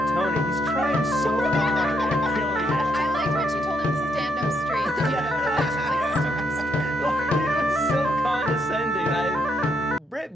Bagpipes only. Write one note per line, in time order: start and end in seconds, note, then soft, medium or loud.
0.00 0.21 C5 medium
0.21 0.67 B4 medium
0.21 0.24 D5 medium
0.67 0.78 E5 medium
0.78 0.83 F#5 medium
0.83 0.93 D5 medium
0.93 1.12 D5 medium
0.93 0.97 E5 medium
1.12 1.39 C5 medium
1.39 1.84 B4 medium
1.84 1.98 D5 medium
1.98 2.09 C5 medium
2.09 2.26 C5 medium
2.09 2.13 D5 medium
2.26 2.56 B4 medium
2.56 2.71 A4 medium
2.71 3.15 C5 medium
3.15 3.17 D5 medium
3.15 3.22 E5 medium
3.22 3.29 D5 medium
3.29 3.36 D5 medium
3.36 3.44 E5 medium
3.44 4.70 D5 medium
4.70 4.74 E5 medium
4.74 4.85 C5 medium
4.85 5.04 B4 medium
4.85 4.88 D5 medium
5.04 5.32 A4 medium
5.32 5.47 B4 medium
5.47 5.58 A4 medium
5.58 5.89 B4 medium
5.58 5.61 D5 medium
5.89 6.03 C5 medium
6.03 6.14 D5 medium
6.14 7.04 B4 medium
6.14 6.17 E5 medium
7.04 7.19 C5 medium
7.19 7.29 B4 medium
7.29 7.47 C5 medium
7.29 7.32 D5 medium
7.47 7.76 D5 medium
7.76 7.90 E5 medium
7.90 8.05 D5 medium
8.05 8.34 C5 medium
8.34 8.42 B4 medium
8.42 9.35 A4 medium
8.42 8.46 D5 medium
9.35 9.45 C5 medium
9.45 9.59 B4 medium
9.45 9.49 D5 medium
9.59 9.91 A4 medium
9.59 9.63 D5 medium
9.91 9.98 B4 medium